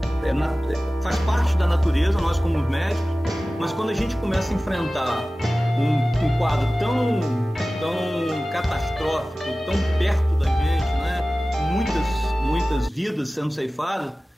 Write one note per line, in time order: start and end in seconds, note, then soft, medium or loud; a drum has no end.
0.03 1.08 C2 medium
0.03 4.30 D4 medium
0.03 0.30 E4 medium
0.03 4.30 E4 medium
0.03 4.30 G4 medium
0.03 0.30 A#4 medium
0.03 4.30 A#4 medium
0.03 0.30 D5 medium
0.03 kick loud
0.03 closed hi-hat medium
0.38 0.65 E4 medium
0.38 0.66 A#4 medium
0.38 0.66 E5 medium
0.74 1.01 E4 medium
0.74 1.01 A#4 soft
0.74 1.01 D5 medium
0.74 closed hi-hat medium
1.10 2.15 D2 medium
1.10 1.33 C3 medium
1.10 1.32 G3 medium
1.10 1.32 A#3 medium
1.10 1.37 E4 medium
1.10 1.32 E4 medium
1.10 1.37 A#4 medium
1.10 1.37 D5 medium
1.10 snare loud
1.10 closed hi-hat medium
1.46 1.73 E4 medium
1.46 1.73 A#4 soft
1.46 1.73 D5 medium
1.82 2.09 E4 medium
1.82 2.09 A#4 medium
1.82 2.09 D5 medium
1.82 kick medium
1.82 closed hi-hat medium
2.17 3.23 E2 medium
2.17 2.45 E4 medium
2.17 2.45 A#4 medium
2.17 2.45 D5 medium
2.17 kick medium
2.17 closed hi-hat medium
2.54 2.81 E4 medium
2.54 2.81 A#4 medium
2.54 2.81 D5 medium
2.90 3.17 E4 medium
2.90 3.17 A#4 medium
2.90 3.18 D5 medium
2.90 snare soft
2.90 closed hi-hat medium
3.25 4.31 G2 medium
3.25 3.48 C3 medium
3.25 3.48 G3 medium
3.25 3.47 A#3 medium
3.25 3.47 E4 medium
3.25 3.53 E4 medium
3.25 3.53 A#4 soft
3.25 3.53 D5 medium
3.25 snare medium
3.25 closed hi-hat medium
3.61 3.88 E4 medium
3.61 3.89 A#4 medium
3.61 3.89 D5 medium
3.61 3.79 A5 soft
3.81 3.97 G5 soft
3.98 4.25 E4 medium
3.98 4.25 A#4 medium
3.98 4.25 D5 medium
3.98 4.31 E5 soft
3.98 kick medium
3.98 closed hi-hat medium
4.31 5.39 F2 medium
4.31 4.55 F3 medium
4.31 8.59 C4 medium
4.31 4.55 C4 medium
4.31 8.60 D#4 medium
4.31 4.55 D#4 medium
4.31 8.59 G4 medium
4.31 4.61 G4 medium
4.31 8.59 A4 medium
4.31 4.61 A4 medium
4.31 4.56 A4 medium
4.31 4.61 D#5 medium
4.31 kick loud
4.31 closed hi-hat medium
4.69 4.96 G4 soft
4.69 4.96 A4 soft
4.69 4.97 D#5 medium
4.75 5.09 C5 medium
5.05 5.32 G4 soft
5.05 5.33 A4 soft
5.05 5.33 D#5 medium
5.05 closed hi-hat medium
5.10 5.19 D#5 medium
5.39 6.46 A#2 medium
5.39 5.63 F3 soft
5.39 5.63 C4 medium
5.39 5.62 D#4 medium
5.39 5.68 G4 medium
5.39 5.62 A4 medium
5.39 5.68 A4 soft
5.39 5.68 D#5 medium
5.39 closed hi-hat medium
5.44 6.11 F5 medium
5.44 snare loud
5.77 6.04 G4 soft
5.77 6.04 A4 soft
5.77 6.04 D#5 soft
6.13 6.40 G4 soft
6.13 6.40 A4 soft
6.13 6.41 D#5 soft
6.13 7.19 F5 medium
6.13 kick medium
6.13 closed hi-hat medium
6.50 7.54 A2 medium
6.50 6.77 G4 soft
6.50 6.77 A4 soft
6.50 6.77 D#5 medium
6.50 kick medium
6.50 closed hi-hat medium
6.86 7.12 G4 soft
6.86 7.12 A4 soft
6.86 7.12 D#5 soft
7.21 7.48 G4 medium
7.21 7.48 A4 medium
7.21 7.48 D#5 medium
7.21 closed hi-hat medium
7.55 8.62 G2 medium
7.55 7.79 F3 soft
7.55 7.78 C4 soft
7.55 7.78 D#4 medium
7.55 7.84 G4 soft
7.55 7.78 A4 medium
7.55 7.84 A4 soft
7.55 7.84 D#5 soft
7.55 closed hi-hat medium
7.60 8.32 D#5 medium
7.60 snare medium
7.92 8.19 G4 soft
7.92 8.19 A4 soft
7.92 8.20 D#5 medium
8.28 8.55 G4 soft
8.28 8.55 A4 soft
8.28 8.56 D#5 soft
8.28 closed hi-hat medium
8.32 8.67 F5 medium
8.63 9.69 F2 medium
8.63 12.89 A3 medium
8.63 12.89 C4 medium
8.63 12.89 D#4 medium
8.63 12.89 G4 medium
8.63 8.91 G4 medium
8.63 8.92 A4 medium
8.63 8.92 D#5 medium
8.63 kick loud
8.63 closed hi-hat medium
8.69 8.96 F5 medium
8.97 9.27 G4 soft
8.97 9.27 A4 soft
8.97 9.02 D5 medium
8.97 9.27 D#5 medium
9.05 9.14 D#5 medium
9.35 9.63 G4 soft
9.35 9.63 A4 soft
9.35 9.63 D#5 medium
9.35 closed hi-hat medium
9.41 10.06 D#5 medium
9.71 10.76 D2 medium
9.71 9.94 F3 medium
9.71 9.94 C4 soft
9.71 9.93 D#4 medium
9.71 9.99 G4 medium
9.71 9.93 A4 medium
9.71 9.99 A4 soft
9.71 9.99 D#5 medium
9.71 closed hi-hat medium
9.75 snare loud
10.08 10.35 G4 soft
10.08 10.35 A4 soft
10.08 10.35 D#5 soft
10.44 10.71 G4 soft
10.44 10.71 A4 soft
10.44 10.71 D#5 medium
10.44 10.82 G5 medium
10.44 kick medium
10.44 closed hi-hat medium
10.79 11.84 C2 medium
10.79 11.07 G4 soft
10.79 11.07 A4 soft
10.79 11.07 D#5 medium
10.79 11.55 F5 medium
10.79 kick medium
10.79 closed hi-hat medium
11.16 11.43 G4 soft
11.16 11.43 A4 soft
11.16 11.43 D#5 medium
11.52 11.79 G4 soft
11.52 11.79 A4 soft
11.52 11.80 D#5 medium
11.52 11.89 G5 medium
11.52 closed hi-hat medium
11.86 12.89 A1 medium
11.86 12.09 F3 soft
11.86 12.09 C4 medium
11.86 12.08 D#4 medium
11.86 12.15 G4 soft
11.86 12.08 A4 medium
11.86 12.15 A4 soft
11.86 12.15 D#5 soft
11.86 12.89 A5 medium
11.86 snare loud
11.86 closed hi-hat medium
12.23 12.50 G4 soft
12.23 12.50 A4 soft
12.23 12.51 D#5 medium
12.59 12.86 G4 soft
12.59 12.86 A4 soft
12.59 12.87 D#5 medium
12.59 closed hi-hat medium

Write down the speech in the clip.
é, faz parte da natureza, nós como médicos, mas quando a gente começa a enfrentar um, um quadro tão, tão catastrófico, tão perto da gente, né, muitas, muitas vidas sendo ceifadas,